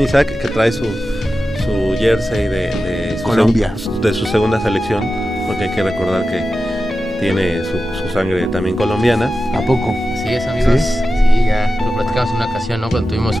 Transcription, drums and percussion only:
0.09 kick medium
0.09 closed hi-hat medium
0.45 finger snap medium
0.45 closed hi-hat medium
0.84 closed hi-hat medium
1.22 kick medium
1.22 closed hi-hat medium
1.59 kick loud
1.59 closed hi-hat medium
1.96 closed hi-hat medium
2.34 kick medium
2.34 closed hi-hat medium
2.71 snare medium
2.71 closed hi-hat medium
3.10 closed hi-hat soft
3.10 high tom medium
3.29 mid tom medium
3.48 closed hi-hat medium
3.48 mid tom medium
12.91 kick loud
12.91 closed hi-hat medium

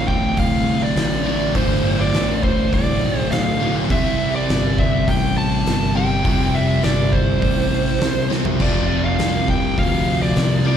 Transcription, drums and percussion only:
0.08 kick loud
0.37 kick loud
0.37 open hi-hat medium
0.96 snare loud
0.96 open hi-hat medium
1.12 snare soft
1.55 kick loud
1.55 open hi-hat medium
2.14 snare loud
2.14 open hi-hat medium
2.43 kick loud
2.73 kick loud
2.73 open hi-hat medium
3.32 snare loud
3.32 open hi-hat medium
3.90 kick loud
3.90 open hi-hat medium
4.49 snare loud
4.49 open hi-hat medium
4.78 kick medium
5.08 kick loud
5.08 open hi-hat medium
5.66 snare loud
5.66 open hi-hat medium
5.82 snare soft
6.25 kick loud
6.25 open hi-hat medium
6.83 snare loud
6.83 open hi-hat medium
7.13 kick medium
7.42 kick loud
7.42 open hi-hat medium
8.01 snare loud
8.01 open hi-hat medium
8.31 snare medium
8.45 floor tom loud
8.60 kick loud
8.60 crash loud
8.60 splash medium
9.19 snare loud
9.19 open hi-hat medium
9.48 kick medium
9.78 kick loud
9.78 open hi-hat medium
10.36 snare loud
10.36 open hi-hat medium

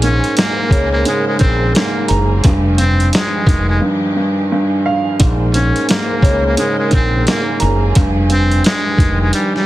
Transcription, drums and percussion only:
0.02 closed hi-hat medium
0.24 closed hi-hat medium
0.37 snare loud
0.37 closed hi-hat loud
0.71 kick loud
0.71 closed hi-hat medium
1.05 closed hi-hat loud
1.39 kick loud
1.39 closed hi-hat medium
1.75 snare loud
1.75 closed hi-hat medium
2.08 closed hi-hat medium
2.44 kick loud
2.44 closed hi-hat medium
2.78 closed hi-hat medium
3.00 closed hi-hat medium
3.13 snare loud
3.13 closed hi-hat loud
3.47 kick medium
3.47 closed hi-hat medium
5.20 kick loud
5.20 closed hi-hat medium
5.54 closed hi-hat medium
5.76 closed hi-hat medium
5.89 snare loud
5.89 closed hi-hat loud
6.22 kick medium
6.22 closed hi-hat medium
6.57 closed hi-hat loud
6.91 kick loud
6.91 closed hi-hat medium
7.27 snare loud
7.27 closed hi-hat medium
7.60 closed hi-hat medium
7.95 kick loud
7.95 closed hi-hat medium
8.30 closed hi-hat medium
8.51 closed hi-hat medium
8.64 snare loud
8.64 closed hi-hat loud
8.98 kick loud
8.98 closed hi-hat medium
9.33 closed hi-hat loud
9.56 snare soft

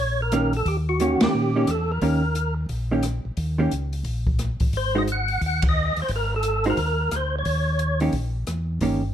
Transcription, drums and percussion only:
0.32 cross-stick medium
0.32 closed hi-hat medium
0.53 open hi-hat soft
0.66 kick soft
0.66 open hi-hat soft
1.00 closed hi-hat medium
1.21 snare medium
1.21 ride medium
1.67 cross-stick medium
1.67 closed hi-hat medium
2.01 kick soft
2.01 open hi-hat soft
2.35 closed hi-hat soft
2.69 kick soft
2.69 open hi-hat soft
3.03 cross-stick medium
3.03 closed hi-hat medium
3.37 kick soft
3.37 open hi-hat soft
3.71 closed hi-hat medium
3.93 open hi-hat soft
4.04 kick soft
4.04 open hi-hat soft
4.27 kick medium
4.39 cross-stick medium
4.39 closed hi-hat medium
4.60 kick medium
4.60 open hi-hat soft
4.73 kick soft
4.73 open hi-hat soft
5.07 closed hi-hat soft
5.28 open hi-hat soft
5.42 kick soft
5.42 open hi-hat soft
5.62 kick medium
5.62 ride medium
5.96 open hi-hat soft
6.08 kick soft
6.08 open hi-hat soft
6.43 closed hi-hat medium
6.64 open hi-hat soft
6.77 kick soft
6.77 open hi-hat soft
7.11 cross-stick medium
7.11 closed hi-hat medium
7.45 kick soft
7.45 open hi-hat soft
7.79 closed hi-hat soft
8.00 open hi-hat soft
8.13 kick soft
8.13 open hi-hat soft
8.47 cross-stick medium
8.47 closed hi-hat medium
8.81 kick soft
8.81 open hi-hat soft

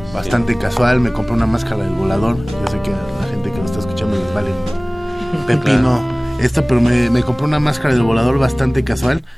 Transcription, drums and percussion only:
0.30 brush sweep soft
0.30 snare soft
0.30 hi-hat pedal medium
1.39 brush sweep soft
1.39 snare soft
2.47 brush sweep soft
2.47 snare soft
2.47 hi-hat pedal soft
3.21 snare soft
3.57 brush sweep soft
4.66 brush sweep soft
4.66 snare soft
4.66 hi-hat pedal medium
5.76 brush sweep soft
5.76 snare soft
6.84 brush sweep soft
6.84 snare soft
6.84 hi-hat pedal soft
7.94 brush sweep soft
7.94 snare soft
9.02 brush sweep soft
9.02 snare soft
9.02 hi-hat pedal medium

